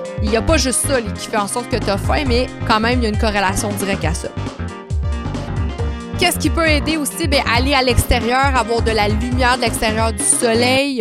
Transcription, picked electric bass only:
0, 0, Header, 1, 2, 480
1, 0, Start_track
1, 0, Tempo, 441176
1, 535, Time_signature, 4, 2, 24, 8
1, 11720, End_track
2, 0, Start_track
2, 0, Title_t, "Picked electric bass"
2, 0, Program_c, 0, 34
2, 431, Note_on_c, 0, 43, 91
2, 507, Note_off_c, 0, 43, 0
2, 533, Note_on_c, 0, 32, 101
2, 636, Note_off_c, 0, 32, 0
2, 915, Note_on_c, 0, 32, 87
2, 989, Note_off_c, 0, 32, 0
2, 1154, Note_on_c, 0, 41, 81
2, 1229, Note_off_c, 0, 41, 0
2, 1875, Note_on_c, 0, 32, 102
2, 2041, Note_off_c, 0, 32, 0
2, 2116, Note_on_c, 0, 32, 106
2, 2190, Note_off_c, 0, 32, 0
2, 2217, Note_on_c, 0, 32, 97
2, 2317, Note_off_c, 0, 32, 0
2, 2456, Note_on_c, 0, 32, 97
2, 2557, Note_off_c, 0, 32, 0
2, 2836, Note_on_c, 0, 32, 88
2, 2910, Note_off_c, 0, 32, 0
2, 3076, Note_on_c, 0, 41, 85
2, 3150, Note_off_c, 0, 41, 0
2, 3795, Note_on_c, 0, 44, 82
2, 4093, Note_off_c, 0, 44, 0
2, 4273, Note_on_c, 0, 39, 95
2, 4349, Note_off_c, 0, 39, 0
2, 4377, Note_on_c, 0, 31, 99
2, 4477, Note_off_c, 0, 31, 0
2, 4752, Note_on_c, 0, 31, 89
2, 4828, Note_off_c, 0, 31, 0
2, 4994, Note_on_c, 0, 41, 84
2, 5069, Note_off_c, 0, 41, 0
2, 5714, Note_on_c, 0, 31, 102
2, 5881, Note_off_c, 0, 31, 0
2, 5956, Note_on_c, 0, 31, 106
2, 6030, Note_off_c, 0, 31, 0
2, 6056, Note_on_c, 0, 31, 95
2, 6157, Note_off_c, 0, 31, 0
2, 6295, Note_on_c, 0, 31, 98
2, 6396, Note_off_c, 0, 31, 0
2, 6672, Note_on_c, 0, 31, 85
2, 6748, Note_off_c, 0, 31, 0
2, 6910, Note_on_c, 0, 41, 81
2, 6987, Note_off_c, 0, 41, 0
2, 7255, Note_on_c, 0, 38, 96
2, 7356, Note_off_c, 0, 38, 0
2, 7394, Note_on_c, 0, 34, 88
2, 7469, Note_off_c, 0, 34, 0
2, 8112, Note_on_c, 0, 43, 88
2, 8188, Note_off_c, 0, 43, 0
2, 8217, Note_on_c, 0, 32, 98
2, 8317, Note_off_c, 0, 32, 0
2, 8593, Note_on_c, 0, 32, 87
2, 8668, Note_off_c, 0, 32, 0
2, 8835, Note_on_c, 0, 41, 84
2, 8909, Note_off_c, 0, 41, 0
2, 9552, Note_on_c, 0, 32, 102
2, 9719, Note_off_c, 0, 32, 0
2, 9795, Note_on_c, 0, 32, 109
2, 9869, Note_off_c, 0, 32, 0
2, 9897, Note_on_c, 0, 32, 99
2, 9997, Note_off_c, 0, 32, 0
2, 10136, Note_on_c, 0, 32, 104
2, 10237, Note_off_c, 0, 32, 0
2, 10517, Note_on_c, 0, 32, 88
2, 10590, Note_off_c, 0, 32, 0
2, 10757, Note_on_c, 0, 41, 83
2, 10830, Note_off_c, 0, 41, 0
2, 11479, Note_on_c, 0, 44, 85
2, 11720, Note_off_c, 0, 44, 0
2, 11720, End_track
0, 0, End_of_file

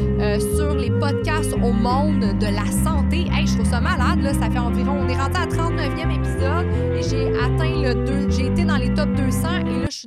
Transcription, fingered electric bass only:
0, 0, Header, 1, 2, 480
1, 0, Start_track
1, 0, Tempo, 689814
1, 1562, Time_signature, 4, 2, 24, 8
1, 6867, End_track
2, 0, Start_track
2, 0, Title_t, "Fingered electric bass"
2, 0, Program_c, 0, 33
2, 0, Note_on_c, 0, 36, 77
2, 289, Note_off_c, 0, 36, 0
2, 363, Note_on_c, 0, 39, 84
2, 555, Note_off_c, 0, 39, 0
2, 604, Note_on_c, 0, 44, 96
2, 796, Note_off_c, 0, 44, 0
2, 847, Note_on_c, 0, 32, 78
2, 1037, Note_off_c, 0, 32, 0
2, 1086, Note_on_c, 0, 34, 90
2, 1276, Note_off_c, 0, 34, 0
2, 1322, Note_on_c, 0, 31, 95
2, 1514, Note_off_c, 0, 31, 0
2, 1564, Note_on_c, 0, 32, 91
2, 1851, Note_off_c, 0, 32, 0
2, 1922, Note_on_c, 0, 36, 77
2, 2018, Note_off_c, 0, 36, 0
2, 2041, Note_on_c, 0, 39, 83
2, 2233, Note_off_c, 0, 39, 0
2, 2281, Note_on_c, 0, 36, 82
2, 2473, Note_off_c, 0, 36, 0
2, 2517, Note_on_c, 0, 39, 89
2, 2711, Note_off_c, 0, 39, 0
2, 2761, Note_on_c, 0, 39, 83
2, 2953, Note_off_c, 0, 39, 0
2, 3001, Note_on_c, 0, 36, 81
2, 3243, Note_off_c, 0, 36, 0
2, 3243, Note_on_c, 0, 38, 86
2, 3434, Note_off_c, 0, 38, 0
2, 3480, Note_on_c, 0, 29, 95
2, 3769, Note_off_c, 0, 29, 0
2, 3842, Note_on_c, 0, 33, 74
2, 4130, Note_off_c, 0, 33, 0
2, 4201, Note_on_c, 0, 36, 80
2, 4393, Note_off_c, 0, 36, 0
2, 4438, Note_on_c, 0, 41, 98
2, 4676, Note_on_c, 0, 29, 86
2, 4687, Note_off_c, 0, 41, 0
2, 4870, Note_off_c, 0, 29, 0
2, 4912, Note_on_c, 0, 33, 84
2, 5108, Note_off_c, 0, 33, 0
2, 5153, Note_on_c, 0, 36, 97
2, 5348, Note_off_c, 0, 36, 0
2, 5396, Note_on_c, 0, 36, 80
2, 5686, Note_off_c, 0, 36, 0
2, 5759, Note_on_c, 0, 40, 83
2, 5856, Note_off_c, 0, 40, 0
2, 5876, Note_on_c, 0, 31, 78
2, 6118, Note_off_c, 0, 31, 0
2, 6118, Note_on_c, 0, 35, 80
2, 6311, Note_off_c, 0, 35, 0
2, 6357, Note_on_c, 0, 31, 74
2, 6600, Note_off_c, 0, 31, 0
2, 6600, Note_on_c, 0, 28, 82
2, 6792, Note_off_c, 0, 28, 0
2, 6836, Note_on_c, 0, 31, 82
2, 6867, Note_off_c, 0, 31, 0
2, 6867, End_track
0, 0, End_of_file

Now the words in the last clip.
euh, sur les podcasts au monde de la santé. Hey, je trouve ça malade là, ça fait environ on est rendu à 39e épisode et j'ai atteint le 2 j'ai été dans les top 200 et là je suis